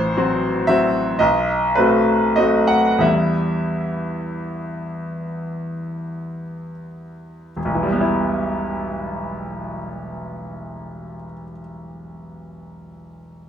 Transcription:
0, 0, Header, 1, 2, 480
1, 0, Start_track
1, 0, Key_signature, 1, "minor"
1, 0, Tempo, 1067616
1, 798, Tempo, 1255230
1, 1278, Time_signature, 6, 3, 24, 8
1, 1278, Tempo, 1379310
1, 1758, Tempo, 1459854
1, 2238, Tempo, 1675978
1, 3678, Tempo, 1704545
1, 4407, End_track
2, 0, Start_track
2, 0, Title_t, "Grand piano"
2, 0, Program_c, 0, 0
2, 0, Control_c, 0, 64, 127
2, 0, Note_on_c, 0, 33, 62
2, 0, Note_on_c, 0, 72, 83
2, 68, Note_off_c, 0, 33, 0
2, 75, Note_on_c, 0, 54, 42
2, 78, Note_on_c, 0, 60, 44
2, 79, Note_on_c, 0, 66, 48
2, 289, Note_off_c, 0, 54, 0
2, 290, Note_off_c, 0, 60, 0
2, 291, Note_off_c, 0, 66, 0
2, 302, Note_on_c, 0, 76, 75
2, 304, Note_off_c, 0, 72, 0
2, 308, Note_on_c, 0, 54, 40
2, 311, Note_on_c, 0, 60, 42
2, 312, Note_on_c, 0, 66, 50
2, 528, Note_off_c, 0, 54, 0
2, 529, Note_off_c, 0, 60, 0
2, 530, Note_off_c, 0, 66, 0
2, 534, Note_on_c, 0, 75, 62
2, 541, Note_on_c, 0, 35, 58
2, 543, Note_off_c, 0, 76, 0
2, 555, Control_c, 0, 64, 0
2, 647, Control_c, 0, 64, 127
2, 787, Note_off_c, 0, 35, 0
2, 789, Note_on_c, 0, 71, 64
2, 792, Note_off_c, 0, 75, 0
2, 798, Note_on_c, 0, 57, 39
2, 798, Note_on_c, 0, 60, 37
2, 802, Note_on_c, 0, 66, 40
2, 1014, Note_off_c, 0, 57, 0
2, 1014, Note_off_c, 0, 60, 0
2, 1015, Note_off_c, 0, 66, 0
2, 1021, Note_on_c, 0, 75, 61
2, 1025, Note_off_c, 0, 71, 0
2, 1027, Note_on_c, 0, 57, 37
2, 1029, Note_on_c, 0, 60, 36
2, 1031, Note_on_c, 0, 66, 42
2, 1142, Note_on_c, 0, 78, 59
2, 1147, Note_off_c, 0, 75, 0
2, 1260, Note_on_c, 0, 40, 47
2, 1261, Note_off_c, 0, 57, 0
2, 1263, Note_off_c, 0, 60, 0
2, 1263, Note_off_c, 0, 66, 0
2, 1263, Note_on_c, 0, 55, 33
2, 1269, Note_on_c, 0, 59, 34
2, 1270, Note_on_c, 0, 76, 56
2, 1273, Note_off_c, 0, 78, 0
2, 1273, Note_on_c, 0, 64, 35
2, 1286, Control_c, 0, 64, 0
2, 1374, Control_c, 0, 64, 127
2, 2474, Note_off_c, 0, 76, 0
2, 2705, Note_off_c, 0, 40, 0
2, 2706, Note_off_c, 0, 55, 0
2, 2708, Note_off_c, 0, 59, 0
2, 2710, Note_off_c, 0, 64, 0
2, 2724, Note_on_c, 0, 28, 46
2, 2730, Control_c, 0, 64, 0
2, 2749, Note_on_c, 0, 35, 42
2, 2774, Note_on_c, 0, 52, 40
2, 2800, Note_on_c, 0, 55, 40
2, 2808, Control_c, 0, 64, 127
2, 2826, Note_on_c, 0, 59, 40
2, 2851, Note_on_c, 0, 64, 41
2, 3750, Note_off_c, 0, 28, 0
2, 3775, Note_off_c, 0, 35, 0
2, 3799, Note_off_c, 0, 52, 0
2, 3825, Note_off_c, 0, 55, 0
2, 3851, Note_off_c, 0, 59, 0
2, 3876, Note_off_c, 0, 64, 0
2, 4407, End_track
0, 0, End_of_file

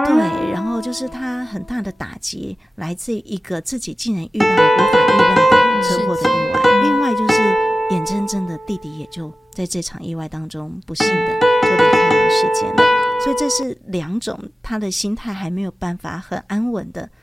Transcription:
0, 0, Header, 1, 2, 480
1, 0, Start_track
1, 0, Tempo, 500000
1, 13087, End_track
2, 0, Start_track
2, 0, Title_t, "Koto"
2, 0, Program_c, 0, 107
2, 0, Note_on_c, 0, 60, 63
2, 221, Note_off_c, 0, 60, 0
2, 221, Note_on_c, 0, 64, 63
2, 1808, Note_off_c, 0, 64, 0
2, 4226, Note_on_c, 0, 69, 78
2, 4390, Note_on_c, 0, 71, 77
2, 4594, Note_on_c, 0, 72, 79
2, 4652, Note_off_c, 0, 71, 0
2, 4734, Note_on_c, 0, 71, 73
2, 4792, Note_off_c, 0, 72, 0
2, 4879, Note_on_c, 0, 72, 78
2, 4936, Note_off_c, 0, 71, 0
2, 4980, Note_on_c, 0, 71, 77
2, 5038, Note_off_c, 0, 72, 0
2, 5148, Note_on_c, 0, 72, 82
2, 5206, Note_off_c, 0, 71, 0
2, 5294, Note_on_c, 0, 71, 87
2, 5352, Note_off_c, 0, 72, 0
2, 5994, Note_on_c, 0, 72, 86
2, 6052, Note_off_c, 0, 71, 0
2, 6053, Note_off_c, 0, 69, 0
2, 6276, Note_off_c, 0, 72, 0
2, 6280, Note_on_c, 0, 72, 54
2, 6374, Note_on_c, 0, 71, 83
2, 6432, Note_off_c, 0, 72, 0
2, 6997, Note_on_c, 0, 69, 73
2, 8079, Note_off_c, 0, 71, 0
2, 9244, Note_off_c, 0, 69, 0
2, 10561, Note_on_c, 0, 69, 75
2, 10957, Note_on_c, 0, 71, 77
2, 11157, Note_off_c, 0, 69, 0
2, 11160, Note_on_c, 0, 69, 72
2, 11311, Note_off_c, 0, 71, 0
2, 11315, Note_on_c, 0, 71, 81
2, 11447, Note_off_c, 0, 69, 0
2, 11451, Note_on_c, 0, 69, 78
2, 11615, Note_off_c, 0, 69, 0
2, 11619, Note_on_c, 0, 69, 76
2, 12262, Note_off_c, 0, 71, 0
2, 12266, Note_on_c, 0, 71, 81
2, 13087, Note_off_c, 0, 69, 0
2, 13087, Note_off_c, 0, 71, 0
2, 13087, End_track
0, 0, End_of_file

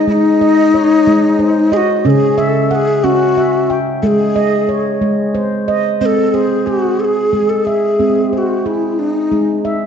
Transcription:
0, 0, Header, 1, 3, 480
1, 0, Start_track
1, 0, Tempo, 660066
1, 57, Time_signature, 6, 3, 24, 8
1, 7174, End_track
2, 0, Start_track
2, 0, Title_t, "Handpan"
2, 0, Program_c, 0, 114
2, 0, Note_on_c, 0, 68, 64
2, 0, Note_on_c, 0, 75, 65
2, 54, Note_on_c, 0, 56, 75
2, 291, Note_off_c, 0, 75, 0
2, 296, Note_off_c, 0, 68, 0
2, 300, Note_on_c, 0, 75, 65
2, 540, Note_on_c, 0, 73, 61
2, 769, Note_off_c, 0, 56, 0
2, 777, Note_on_c, 0, 56, 82
2, 1011, Note_on_c, 0, 72, 63
2, 1016, Note_off_c, 0, 75, 0
2, 1249, Note_on_c, 0, 75, 63
2, 1255, Note_off_c, 0, 56, 0
2, 1256, Note_off_c, 0, 73, 0
2, 1490, Note_on_c, 0, 61, 87
2, 1495, Note_on_c, 0, 49, 78
2, 1728, Note_on_c, 0, 76, 69
2, 1730, Note_off_c, 0, 75, 0
2, 1731, Note_off_c, 0, 72, 0
2, 1969, Note_on_c, 0, 78, 65
2, 1970, Note_off_c, 0, 61, 0
2, 2213, Note_on_c, 0, 61, 79
2, 2444, Note_off_c, 0, 76, 0
2, 2453, Note_on_c, 0, 76, 67
2, 2689, Note_off_c, 0, 78, 0
2, 2690, Note_on_c, 0, 79, 63
2, 2691, Note_off_c, 0, 61, 0
2, 2902, Note_off_c, 0, 49, 0
2, 2931, Note_on_c, 0, 56, 86
2, 3169, Note_on_c, 0, 75, 68
2, 3170, Note_off_c, 0, 79, 0
2, 3171, Note_off_c, 0, 76, 0
2, 3408, Note_on_c, 0, 73, 59
2, 3410, Note_off_c, 0, 56, 0
2, 3647, Note_on_c, 0, 56, 79
2, 3887, Note_on_c, 0, 72, 64
2, 3889, Note_off_c, 0, 75, 0
2, 4128, Note_off_c, 0, 56, 0
2, 4129, Note_off_c, 0, 73, 0
2, 4131, Note_on_c, 0, 75, 63
2, 4370, Note_on_c, 0, 56, 64
2, 4372, Note_on_c, 0, 60, 67
2, 4600, Note_off_c, 0, 72, 0
2, 4609, Note_on_c, 0, 72, 54
2, 4610, Note_off_c, 0, 75, 0
2, 4851, Note_off_c, 0, 60, 0
2, 4851, Note_on_c, 0, 68, 64
2, 5322, Note_off_c, 0, 56, 0
2, 5322, Note_off_c, 0, 68, 0
2, 5330, Note_off_c, 0, 72, 0
2, 5330, Note_on_c, 0, 68, 52
2, 5331, Note_on_c, 0, 56, 64
2, 5576, Note_on_c, 0, 76, 53
2, 5807, Note_off_c, 0, 56, 0
2, 5815, Note_on_c, 0, 56, 61
2, 5815, Note_on_c, 0, 60, 67
2, 6052, Note_off_c, 0, 68, 0
2, 6055, Note_on_c, 0, 72, 52
2, 6294, Note_off_c, 0, 60, 0
2, 6295, Note_off_c, 0, 76, 0
2, 6296, Note_on_c, 0, 68, 61
2, 6768, Note_off_c, 0, 56, 0
2, 6770, Note_off_c, 0, 68, 0
2, 6776, Note_off_c, 0, 72, 0
2, 6777, Note_on_c, 0, 56, 64
2, 6778, Note_on_c, 0, 68, 52
2, 7016, Note_on_c, 0, 76, 55
2, 7174, Note_off_c, 0, 56, 0
2, 7174, Note_off_c, 0, 68, 0
2, 7174, Note_off_c, 0, 76, 0
2, 7174, End_track
3, 0, Start_track
3, 0, Title_t, "Native American-style wooden flute"
3, 0, Program_c, 1, 77
3, 63, Note_on_c, 1, 64, 113
3, 89, Note_on_c, 1, 63, 123
3, 96, Note_off_c, 1, 64, 0
3, 1260, Note_on_c, 1, 68, 81
3, 1271, Note_off_c, 1, 63, 0
3, 1285, Note_on_c, 1, 66, 88
3, 1293, Note_off_c, 1, 68, 0
3, 1497, Note_on_c, 1, 69, 88
3, 1508, Note_off_c, 1, 66, 0
3, 1528, Note_on_c, 1, 68, 95
3, 1535, Note_off_c, 1, 69, 0
3, 1735, Note_on_c, 1, 69, 81
3, 1746, Note_off_c, 1, 68, 0
3, 1971, Note_off_c, 1, 69, 0
3, 1971, Note_on_c, 1, 69, 88
3, 1998, Note_on_c, 1, 68, 96
3, 2006, Note_off_c, 1, 69, 0
3, 2210, Note_on_c, 1, 66, 98
3, 2221, Note_off_c, 1, 68, 0
3, 2735, Note_off_c, 1, 66, 0
3, 2928, Note_on_c, 1, 69, 78
3, 2958, Note_on_c, 1, 68, 85
3, 2965, Note_off_c, 1, 69, 0
3, 3619, Note_off_c, 1, 68, 0
3, 4373, Note_on_c, 1, 72, 82
3, 4404, Note_on_c, 1, 69, 89
3, 4411, Note_off_c, 1, 72, 0
3, 4610, Note_on_c, 1, 68, 77
3, 4621, Note_off_c, 1, 69, 0
3, 4846, Note_on_c, 1, 66, 79
3, 4857, Note_off_c, 1, 68, 0
3, 5090, Note_on_c, 1, 69, 75
3, 5101, Note_off_c, 1, 66, 0
3, 5124, Note_on_c, 1, 68, 81
3, 5131, Note_off_c, 1, 69, 0
3, 5450, Note_on_c, 1, 69, 74
3, 5461, Note_off_c, 1, 68, 0
3, 5565, Note_on_c, 1, 68, 79
3, 5576, Note_off_c, 1, 69, 0
3, 6059, Note_off_c, 1, 68, 0
3, 6059, Note_on_c, 1, 68, 65
3, 6092, Note_on_c, 1, 66, 71
3, 6099, Note_off_c, 1, 68, 0
3, 6300, Note_on_c, 1, 64, 70
3, 6311, Note_off_c, 1, 66, 0
3, 6538, Note_on_c, 1, 63, 64
3, 6549, Note_off_c, 1, 64, 0
3, 7077, Note_off_c, 1, 63, 0
3, 7174, End_track
0, 0, End_of_file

